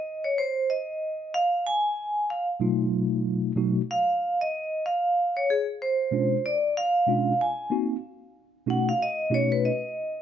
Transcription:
Already playing: D#5
0.24 C#5
0.38 C5
0.70 D#5
1.34 F5
1.67 G#5
2.30 F5
2.60 B2 F#3 A3 D#4 F4
3.55 B2 F#3 A3 D#4 F#4
3.91 F5
4.41 D#5
4.86 F5
5.37 C#5
5.50 G#4
5.82 C5
6.11 B2 G#3 C#4 D4 F4
6.46 D5
6.77 F5
7.06 B2 G#3 C#4 D4 F4
7.41 G#5
7.70 A#3 C4 D#4 F#4
8.66 B2 A3 C#4 D#4 F#4
8.70 F#5
8.89 F5
9.02 D#5
9.30 B2 A3 C#4 D#4 F#4
9.34 C#5
9.52 B4
9.65 D#5

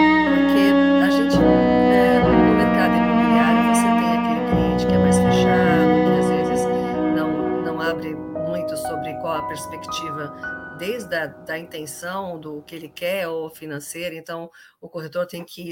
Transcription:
Already playing: B1 D#4 F#4 B4 D#5
0.26 C#4
1.33 B1 D#4
1.38 F#4 B4
1.43 B3 D#5
2.22 B1 D#4
2.26 F#4 B4
2.31 A#3 D#5
4.49 B1 B3
4.88 F#2
5.27 B2
5.66 D#3
6.06 F#3
6.49 B3
6.93 D#4
7.39 F#4
7.86 B4
8.35 D#5
8.85 F#5
9.36 B5
9.88 D#6
10.43 F#6

